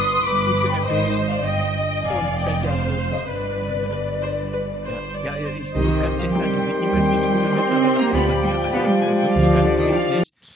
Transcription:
Already playing: G1 G2 B4 C6 D#6
0.24 G1 G2 B5 D6
0.70 G5 B5
0.84 G#1 G#2 C5 D#5
1.29 D5 F5
1.44 G1 G2 D#5 G5
1.88 D#5 G5
2.04 F1 F2 D5 F5 G#5
2.34 D#5 G5
2.64 C5 F5
3.11 C5 D#5
3.26 G1 G2 B4 D5
3.91 B4
4.22 C5
4.53 B4
4.83 C5
5.15 D5
5.46 C5
5.74 C2 D#3 C4 G4 C5 D#5
6.19 F3 F5
6.32 G3 C4 D#4 G4 G5
6.79 G3 G5
6.94 D#2 C4 G4 G5
7.53 C4 D#4 G4 G5 C6
7.98 A#3 A#5
8.13 D2 F3 B3 F4 G4 D5 B5
8.43 G3 G5
8.73 B3 D4 F4 G4 F5 G5 B5
8.86 G3 G5
9.02 G#3 G#5
9.17 G3 G5
9.32 D2 F3 F4 G4 D5 F5
9.64 D3 D5
9.79 D#3 D#5
9.93 F3 D4 F4 G4 D5 F5 G5

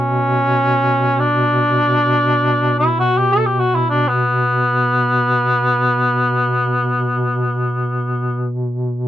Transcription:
Already playing: B2 C#4
1.20 D4
2.79 E4
3.00 F#4
3.18 G4
3.33 A4
3.46 G4
3.60 F#4
3.75 E4
3.90 D4
4.08 B3

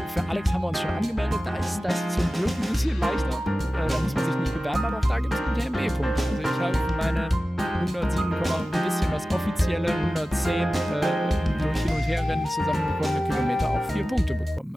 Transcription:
Already playing: F3 G#3 D#4 G#4 G5
0.03 muted fingered electric bass stroke
0.17 F2, closed hi-hat, high conga, low conga
0.32 high conga
0.46 F2 G#5, kick, closed hi-hat
0.74 F3 G#3 D#4 G4, closed hi-hat, low conga
0.89 F2
1.02 D#4 G#4, closed hi-hat, low conga
1.17 C2 F3 G#3 D#4 F4
1.31 F2 C6, closed hi-hat, low conga
1.46 F3 G#3 D#4 G4
1.59 F2 G#5, snare
1.75 high conga
1.88 F3 G#3 D#4 F4, snare
2.17 F2, kick, snare
2.34 snare
2.45 F2, snare, high conga, low conga
2.61 snare, high conga
2.74 C2, kick, closed hi-hat, crash
3.02 D#3 C4 D4 A#4 C6, closed hi-hat, high conga, low conga
3.18 C2
3.30 D4 A#4 A#5, closed hi-hat, low conga
3.46 G2 D#3 C4 D4 A#4, high conga
3.59 C2, closed hi-hat, low conga
3.73 D#3 C4 D4 A#4
3.88 C2 C6, snare, closed hi-hat
4.03 high conga
4.16 C3 D#3 C4 D4 A#4, snare, closed hi-hat
4.46 C2, kick, closed hi-hat
4.60 muted fingered electric bass stroke
4.74 C2 D#6, closed hi-hat, high conga, low conga
4.89 high conga
5.03 C2 C6, kick, closed hi-hat
5.31 D#3 C4 D4 A#4, closed hi-hat, high conga, low conga
5.46 C2
5.59 D4, closed hi-hat, low conga
5.73 G2 D#3 C4 D4 F4, high conga
5.88 C2, closed hi-hat, low conga
6.03 D#3 C4 D4 C5
6.16 C2, snare, closed hi-hat
6.31 high conga
6.44 C3 D#3 C4 D4 A#4 C6, snare, closed hi-hat
6.74 C2 A#5, kick, closed hi-hat
6.89 kick
7.01 C2, closed hi-hat, high conga, low conga
7.17 high conga
7.31 F2 C6, kick, closed hi-hat
7.58 F3 G#3 D#4 G4, closed hi-hat, high conga, low conga
7.75 F2
7.87 D#4 G4, closed hi-hat, low conga
8.02 C2 F3 G#3 D#4 A#4, high conga
8.16 F2 D#6, closed hi-hat, low conga
8.31 F3 G#3 D#4 A#4
8.44 F2, snare, closed hi-hat
8.48 C6
8.60 high conga
8.73 F3 G#3 D#4 G4, snare, closed hi-hat
9.02 F2, kick, closed hi-hat
9.17 muted fingered electric bass stroke
9.30 F2 D4 D5, closed hi-hat, high conga, low conga
9.46 high conga
9.59 F2 D#4 G#4 C5 D#5, kick, closed hi-hat
9.87 F3 G#3 D#4 F4, closed hi-hat, high conga, low conga
10.03 F2
10.15 D#4 F4, closed hi-hat, low conga
10.31 C2 F3 G#3 D#4 G4, high conga
10.44 F2 F4 G#4 C5 F5, closed hi-hat, low conga
10.60 F3 G#3 D#4 G#4
10.73 F2 D#4 G#4 C5 D#5, snare, closed hi-hat
10.88 high conga
11.02 F3 G#3 C4 D#4 G4 G#4 C5 G5, snare, closed hi-hat
11.30 D#2, kick, closed hi-hat, high conga
11.46 D2, kick, high conga
11.58 C2 D#4 D#5, high tom, low conga
11.74 A#1, snare, low conga
11.88 A#1 F4 F5, kick, crash
12.17 G4 G5, closed hi-hat
12.30 D2, low conga
12.45 A#4 A#5, closed hi-hat
12.59 F2 G3 C4 D4 A#4, high conga
12.73 G3 C4 D4 A4 A#4 A5, closed hi-hat, high conga, low conga
12.88 F2, high conga
13.03 G4 G5, snare, closed hi-hat
13.30 D2 G3 C4 D4 G4 G5, snare, closed hi-hat, high conga
13.60 A#1, kick, closed hi-hat
13.74 G3 C4 D4 A#4
13.89 D2 D#4 D#5, closed hi-hat
14.03 D4 F4, high conga
14.18 D#2, kick, closed hi-hat
14.47 closed hi-hat

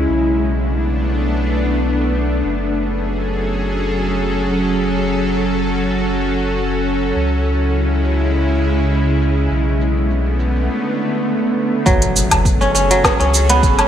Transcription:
Already playing: F#3 F#4
0.10 B1 A3 B3 D4, cabasa
0.26 cabasa
0.39 cabasa
0.55 cabasa
0.69 cabasa
0.98 cabasa
1.28 cabasa
1.57 cabasa
2.16 cabasa
2.32 cabasa
2.45 F#1 F#3 C#4 G#4 A4, cabasa
2.61 cabasa
2.75 cabasa
2.90 cabasa
3.04 cabasa
3.19 cabasa
3.33 cabasa
3.63 cabasa
3.92 cabasa
4.51 cabasa
4.80 F#4, cabasa
5.10 cabasa
5.69 cabasa
5.99 cabasa
6.28 cabasa
6.57 cabasa
6.86 cabasa
7.03 cabasa
7.16 C#2 C#3 G#3 E4, cabasa
7.32 cabasa
7.45 cabasa
7.61 cabasa
7.75 cabasa
7.90 cabasa
8.04 cabasa
8.20 cabasa
8.34 cabasa
8.50 cabasa
8.63 cabasa
8.79 cabasa
8.93 cabasa
9.09 cabasa
9.22 cabasa
9.38 cabasa
9.51 B1 D3 A3 B3, cabasa
9.68 cabasa
9.81 cabasa
9.97 cabasa
10.10 cabasa
10.26 cabasa
10.39 cabasa
10.56 cabasa
11.86 F#1 F#3 C#4 G#4 A4, kick, impact, cabasa
12.02 closed hi-hat, cabasa
12.16 cabasa
12.31 F#1, closed hi-hat, udu, cabasa, low woodblock
12.45 kick, cabasa
12.61 C#4, cabasa
12.74 F#1 C#4, cabasa
12.91 F#3, closed hi-hat, cabasa
13.04 kick, snare, cabasa, low woodblock
13.20 C#2 C#4, closed hi-hat, cabasa
13.34 cabasa
13.49 B3, closed hi-hat, cabasa
13.63 F#1, kick, cabasa
13.79 C#4, closed hi-hat, cabasa, low woodblock

